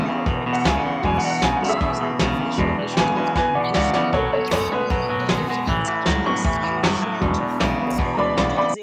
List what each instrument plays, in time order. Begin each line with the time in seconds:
Already playing: steel-string acoustic guitar E2, honky-tonk piano G#4 E5
0.06 clean electric guitar E2 C#3, steel-string acoustic guitar B3 E4
0.26 upright bass B1, clean electric guitar E2 B2, steel-string acoustic guitar B2, kick, open hi-hat
0.45 upright bass B1, clean electric guitar E2 B2
0.53 honky-tonk piano F#5
0.64 upright bass C#2, clean electric guitar E2 C#3, steel-string acoustic guitar D3 G#3 B3 E4, honky-tonk piano G#5, snare
0.79 honky-tonk piano F#5
0.83 clean electric guitar E2 C#3, steel-string acoustic guitar B3 E4
0.92 honky-tonk piano F#5
1.03 upright bass E1, steel-string acoustic guitar E2, clean electric guitar E2 B2, honky-tonk piano F#3 G#3 D4 G#5, kick, open hi-hat
1.18 honky-tonk piano F#5
1.23 clean electric guitar E2 B2
1.30 honky-tonk piano F#5
1.41 upright bass B1, clean electric guitar E2 C#3, steel-string acoustic guitar D3 G#3 B3 E4, honky-tonk piano G#5, snare, open hi-hat
1.57 honky-tonk piano F#5, muted upright bass stroke
1.61 clean electric guitar E2 C#3, honky-tonk piano F#3 G#3 D4, steel-string acoustic guitar B3 E4
1.69 honky-tonk piano G#4 E5
1.81 upright bass B1, clean electric guitar E2 B2, steel-string acoustic guitar B2, kick, open hi-hat
2.00 clean electric guitar E2 B2
2.19 upright bass B1, clean electric guitar E2 C#3, steel-string acoustic guitar D3 G#3 B3 E4, snare, open hi-hat
2.38 clean electric guitar E2 C#3, steel-string acoustic guitar B3 E4
2.57 upright bass E1, steel-string acoustic guitar E2, clean electric guitar E2 B2, honky-tonk piano F#3 G#3 D4, kick, open hi-hat
2.78 clean electric guitar E2 B2
2.93 clean electric guitar E2 C#3, steel-string acoustic guitar D3, honky-tonk piano G5, snare
2.97 upright bass G#1, steel-string acoustic guitar G#3 B3 E4, honky-tonk piano B4 G#5
3.15 clean electric guitar E2 C#3, honky-tonk piano F#3 G#3 D4 B4 G#5, steel-string acoustic guitar B3 E4
3.36 clean electric guitar E2 B2, steel-string acoustic guitar B2, honky-tonk piano B4 G#5, kick, snare
3.55 upright bass B1, clean electric guitar E2 B2, honky-tonk piano D5 F#5
3.74 upright bass C#2, clean electric guitar E2 C#3, steel-string acoustic guitar D3 G#3 B3 E4, honky-tonk piano D5 F#5, snare
3.93 clean electric guitar E2 C#3, steel-string acoustic guitar B3 E4, honky-tonk piano D5 F#5, snare
4.12 upright bass B1, clean electric guitar B2 F#3, steel-string acoustic guitar B2, honky-tonk piano A4 C#5, kick, open hi-hat
4.33 clean electric guitar B2 F#3, honky-tonk piano A4 C#5
4.51 upright bass F#2, clean electric guitar B2 G#3, steel-string acoustic guitar D#3 A3 B3 F#4, honky-tonk piano A4 C#5, snare, open hi-hat
4.71 clean electric guitar B2 G#3, honky-tonk piano D#3 A3 C#4 B4, steel-string acoustic guitar B3 F#4, muted upright bass stroke
4.90 upright bass F#2, steel-string acoustic guitar F#2, clean electric guitar B2 F#3, kick, open hi-hat
5.10 upright bass A2, clean electric guitar B2 F#3
5.28 upright bass G#1, clean electric guitar B2 G#3, steel-string acoustic guitar D#3 A3 B3 F#4, snare, open hi-hat
5.47 clean electric guitar B2 G#3, steel-string acoustic guitar B3 F#4
5.67 upright bass A1, steel-string acoustic guitar A2, clean electric guitar A2 E3, kick, open hi-hat
5.87 clean electric guitar A2 E3, muted upright bass stroke
6.06 upright bass C#2, clean electric guitar A2 F#3, steel-string acoustic guitar E3 G3 C#4 E4, snare
6.24 clean electric guitar A2 F#3, honky-tonk piano G3 B3 C#4 C#6, steel-string acoustic guitar C#4 E4
6.44 upright bass E2, steel-string acoustic guitar E2, clean electric guitar A2 E3, kick, open hi-hat
6.63 upright bass E2, clean electric guitar A2 E3
6.83 upright bass F#1, clean electric guitar A2 F#3, steel-string acoustic guitar E3 G3 C#4 E4, honky-tonk piano A5, snare
7.02 clean electric guitar A2 F#3, steel-string acoustic guitar C#4 E4, muted upright bass stroke
7.21 upright bass E1, clean electric guitar E2 B2, steel-string acoustic guitar E2, honky-tonk piano F#3 G#3 D4, kick, open hi-hat
7.41 clean electric guitar E2 B2, muted upright bass stroke
7.60 upright bass B1, clean electric guitar E2 C#3, steel-string acoustic guitar D3 G#3 B3 E4, snare, open hi-hat
7.79 clean electric guitar E2 C#3, steel-string acoustic guitar B3 E4, muted upright bass stroke
7.98 upright bass B1, clean electric guitar E2 B2, steel-string acoustic guitar B2, kick, open hi-hat
8.14 upright bass D2, clean electric guitar E2 B2, honky-tonk piano F#3 G#3 D4 D5 A#5
8.19 honky-tonk piano B5
8.36 upright bass B1, clean electric guitar E2 C#3, steel-string acoustic guitar D3 G#3 B3 E4, honky-tonk piano D5 B5, snare, open hi-hat
8.56 clean electric guitar E2 C#3, steel-string acoustic guitar B3 E4, honky-tonk piano D5 B5, muted upright bass stroke